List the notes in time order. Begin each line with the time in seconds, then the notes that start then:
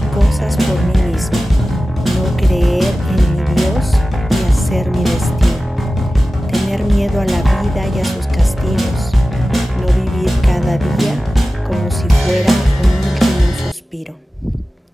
0.01 C#2, floor tom
0.12 mid tom
0.21 D2, kick, floor tom
0.39 D2
0.49 floor tom
0.57 D2, snare
0.67 floor tom
0.76 B1, floor tom
0.94 A1, kick, floor tom
1.13 A1, floor tom
1.31 A1, snare, mid tom
1.50 E1, kick, floor tom
1.59 mid tom
1.69 E1, floor tom
1.88 E1
1.96 floor tom
2.06 E1, snare
2.14 floor tom
2.24 E1, floor tom, mid tom
2.43 E1, kick, floor tom
2.61 E1, kick, floor tom
2.80 E1, snare, mid tom
2.89 floor tom
2.99 E2, floor tom
3.09 mid tom
3.18 D2, kick, floor tom
3.38 D2
3.47 floor tom
3.56 D2, snare
3.65 floor tom
3.75 G#1, floor tom
3.93 A1, kick, floor tom
4.12 A1, floor tom
4.30 A1, snare, mid tom
4.48 E1, kick, floor tom
4.57 mid tom
4.66 E1, floor tom
4.85 E1
4.94 floor tom
5.04 E1, snare
5.13 floor tom
5.21 E1, floor tom, mid tom
5.41 E1, kick, snare
5.59 E1
5.77 E1, mid tom
5.96 E1, floor tom
6.15 E1, kick, floor tom
6.33 E1, floor tom
6.43 mid tom
6.52 E1, snare
6.71 E1
6.81 floor tom
6.90 E1, kick
7.08 A1, floor tom
7.27 E1, snare
7.36 floor tom
7.45 F#1, kick, mid tom
7.64 F#1, floor tom
7.83 F#1, floor tom
7.93 mid tom
8.02 F#2, snare
8.19 C#2
8.30 floor tom
8.39 F#1, kick, mid tom
8.56 F#1, floor tom
8.67 mid tom
8.74 F#2, snare
8.87 floor tom
8.93 A#1, mid tom
9.14 B1, kick, floor tom
9.31 B1, floor tom
9.41 mid tom
9.50 B1, snare
9.69 B1
9.79 floor tom
9.88 B1, kick
10.07 E2, floor tom
10.24 B1, snare
10.35 floor tom
10.44 D2, kick, mid tom
10.61 D2, floor tom
10.80 D2, floor tom
10.90 mid tom
10.98 D3, snare
11.17 A1
11.26 floor tom
11.36 G#1, kick, snare
11.54 G#1
11.72 G#2, mid tom
11.90 D#2, floor tom
12.10 C#2, kick, crash
12.28 G#2, ride
12.46 C#2, snare, ride
12.65 C#2, kick, ride
12.83 C#2, kick, ride
13.02 C#2, ride
13.21 C#2, snare, ride
13.40 E1, kick, ride
13.57 E1, ride